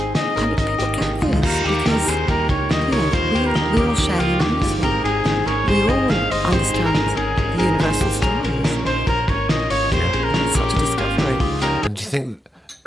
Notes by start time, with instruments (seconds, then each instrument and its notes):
Already playing: fingered electric bass G#1, steel-string acoustic guitar G#3 C4 D#4 G#4, clean electric guitar C4 G#4
0.15 steel-string acoustic guitar G#3 C4, clean electric guitar C4 G#4, trumpet D#5, snare, closed hi-hat
0.36 fingered electric bass G#1, steel-string acoustic guitar G#3 C4 D#4 G#4, clean electric guitar C#4 A#4, closed hi-hat
0.57 fingered electric bass G#1, steel-string acoustic guitar G#2 D#3 G#3 C4 D#4 G#4, trumpet D#5, kick, closed hi-hat
0.79 fingered electric bass G#1, steel-string acoustic guitar G#3 C4 D#4 G#4, clean electric guitar A#3 G4, closed hi-hat
1.00 fingered electric bass G#1, steel-string acoustic guitar G#3 C4 D#4 G#4, snare
1.22 fingered electric bass C#2, clean electric guitar G#3 F4, steel-string acoustic guitar G#3 C4 D#4 G#4, mid tom
1.33 floor tom
1.42 fingered electric bass D#2, steel-string acoustic guitar D#3 G3 A#3 D#4 F4, clean electric guitar A#3 F4, vibraphone G4, trumpet A#4, kick, crash
1.64 fingered electric bass D#2, clean electric guitar A#3 G4, steel-string acoustic guitar A#3 D#4 F4, trumpet G4, ride
1.85 fingered electric bass D#2, steel-string acoustic guitar D#3 G3 A#3 D#4 F4, clean electric guitar A#3 G4, trumpet A#4, snare, ride
2.06 fingered electric bass D#2, steel-string acoustic guitar A#3 D#4 F4, clean electric guitar C4 G#4, trumpet C5, snare, ride
2.27 fingered electric bass D#2, steel-string acoustic guitar G3 A#3 D#4 F4, clean electric guitar A#3 G4, trumpet A#4, kick, ride
2.48 fingered electric bass C#2, steel-string acoustic guitar A#3 D#4 F4, trumpet C#5, kick, ride
2.69 fingered electric bass D#2, steel-string acoustic guitar D#3 G3 A#3 D#4 F4, trumpet D#5, snare, ride
2.90 fingered electric bass C#2, steel-string acoustic guitar A#3 D#4 F4, clean electric guitar C#4 A#4, trumpet C#5, open hi-hat, ride
3.11 fingered electric bass D#2, steel-string acoustic guitar D#3 G3 A#3 D#4 F4, clean electric guitar A#3 F4, trumpet C5, kick, hi-hat pedal, ride
3.33 fingered electric bass D#2, steel-string acoustic guitar A#3 D#4 F4, clean electric guitar A#3 G4, ride
3.46 trumpet A#4
3.54 fingered electric bass D#2, steel-string acoustic guitar D#3 G3 A#3 F4, clean electric guitar A#3 G4, vibraphone D#4, snare, ride
3.76 fingered electric bass D#2, steel-string acoustic guitar A#3 D#4 F4, clean electric guitar C#4 A#4, trumpet G4, kick, ride
3.97 fingered electric bass D#2, steel-string acoustic guitar G3 A#3 D#4 F4, kick, ride
4.18 fingered electric bass C#2, steel-string acoustic guitar A#3 D#4 F4, clean electric guitar A#3 G4, trumpet F4, ride
4.39 fingered electric bass D#2, steel-string acoustic guitar D#3 G3 A#3 D#4 F4, trumpet G4, snare, ride
4.61 fingered electric bass G1, clean electric guitar G#3 F4, steel-string acoustic guitar A#3 D#4 F4, kick, open hi-hat, ride
4.82 fingered electric bass G#1, steel-string acoustic guitar G#2 D#3 G#3 C4 D#4 G#4, clean electric guitar C4 G4, vibraphone D#4, trumpet A#4, kick, hi-hat pedal, ride
5.03 fingered electric bass G#1, steel-string acoustic guitar G#3 C4 D#4 G#4, clean electric guitar C4 G#4, trumpet G#4, ride
5.24 fingered electric bass G#1, steel-string acoustic guitar G#2 D#3 G#3 C4 D#4 G#4, clean electric guitar C4 G#4, snare, ride
5.45 fingered electric bass G#1, steel-string acoustic guitar G#3 C4 D#4 G#4, clean electric guitar C#4 A#4, trumpet C#5, snare, ride
5.66 fingered electric bass G#1, steel-string acoustic guitar G#3 C4 D#4 G#4, clean electric guitar C4 G#4, trumpet C5, kick, ride
5.87 fingered electric bass G1, steel-string acoustic guitar G#3 C4 D#4 G#4, trumpet D#5, kick, ride
6.08 fingered electric bass G#1, steel-string acoustic guitar G#2 D#3 G#3 C4 D#4 G#4, trumpet F5, snare, ride
6.30 fingered electric bass G1, steel-string acoustic guitar G#3 C4 D#4 G#4, clean electric guitar D#4 C5, trumpet D#5, open hi-hat, ride
6.51 fingered electric bass G#1, steel-string acoustic guitar G#2 D#3 G#3 C4 D#4 G#4, clean electric guitar C4 G4, trumpet C5, kick, hi-hat pedal, ride
6.72 fingered electric bass G#1, steel-string acoustic guitar G#3 C4 D#4 G#4, clean electric guitar C4 G#4, ride
6.85 trumpet A#4
6.95 fingered electric bass G#1, steel-string acoustic guitar G#2 D#3 G#3 C4 D#4 G#4, clean electric guitar C4 G#4, snare, ride
7.15 fingered electric bass G#1, steel-string acoustic guitar C4 D#4 G#4, clean electric guitar C#4 A#4, trumpet G#4, ride
7.36 fingered electric bass G#1, steel-string acoustic guitar G#3 C4 D#4 G#4, kick, ride
7.58 fingered electric bass G1, steel-string acoustic guitar G#3 C4 D#4 G#4, clean electric guitar C4 G#4, trumpet A#4, ride
7.79 fingered electric bass G#1, steel-string acoustic guitar G#2 D#3 G#3 C4 D#4 G#4, trumpet C5, snare, ride
8.01 fingered electric bass G#1, steel-string acoustic guitar G#3 C4 D#4 G#4, clean electric guitar A#3 G4, kick, open hi-hat, ride
8.22 fingered electric bass A#1, steel-string acoustic guitar A#2 F3 A#3 C#4 F4, vibraphone C#4, clean electric guitar C#4 G#4, trumpet A#4, kick, hi-hat pedal, ride
8.43 fingered electric bass A#1, steel-string acoustic guitar A#3 C#4 F4, clean electric guitar C#4 A#4, ride
8.64 fingered electric bass A#1, steel-string acoustic guitar A#2 F3 A#3 C#4 F4, clean electric guitar C#4 A#4, snare, ride
8.85 fingered electric bass A#1, steel-string acoustic guitar A#3 C#4 F4, clean electric guitar D#4 C5, trumpet C5, snare, ride
9.06 fingered electric bass A#1, steel-string acoustic guitar F3 A#3 C#4 F4, clean electric guitar C#4 A#4, trumpet A#4, kick, ride
9.28 fingered electric bass G#1, steel-string acoustic guitar A#3 C#4 F4, trumpet C#5, kick, ride
9.49 fingered electric bass A#1, steel-string acoustic guitar A#2 F3 A#3 C#4 F4, trumpet D#5, snare, ride
9.70 fingered electric bass G#1, steel-string acoustic guitar A#3 C#4 F4, clean electric guitar F4 C#5, trumpet C#5, open hi-hat, ride
9.92 fingered electric bass A#1, steel-string acoustic guitar A#2 F3 A#3 C#4 F4, clean electric guitar A#3 G4, trumpet C5, kick, hi-hat pedal, ride
10.13 fingered electric bass A#1, steel-string acoustic guitar A#3 C#4 F4, clean electric guitar C4 G#4, ride
10.23 trumpet A#4
10.34 fingered electric bass A#1, steel-string acoustic guitar A#2 F3 A#3 C#4 F4, vibraphone C#4, clean electric guitar C#4 G#4, snare, ride
10.55 fingered electric bass A#1, steel-string acoustic guitar A#3 C#4 F4, clean electric guitar C#4 A#4, trumpet G4, kick, ride
10.76 fingered electric bass A#1, steel-string acoustic guitar F3 A#3 C#4 F4, kick, ride
10.97 fingered electric bass G#1, clean electric guitar A#3 G4, steel-string acoustic guitar A#3 C#4 F4, trumpet F4, ride
11.18 fingered electric bass A#1, steel-string acoustic guitar A#2 F3 A#3 C#4 F4, trumpet G4, snare, ride
11.39 fingered electric bass C#2, clean electric guitar G#3 F4, steel-string acoustic guitar G#3 C#4 F4, vibraphone D#4, kick, open hi-hat, ride
11.61 steel-string acoustic guitar C#3 F3 G#3 C#4 F4, clean electric guitar C#4 G4, trumpet A#4, hi-hat pedal, ride
11.82 fingered electric bass C#2, clean electric guitar C4 G#4, steel-string acoustic guitar C#4 F4, trumpet G#4, ride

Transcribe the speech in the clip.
And people get this because, you know, we all, we all share humanity. We all understand the universal stories. Yeah. And that's such a discovery. And do you think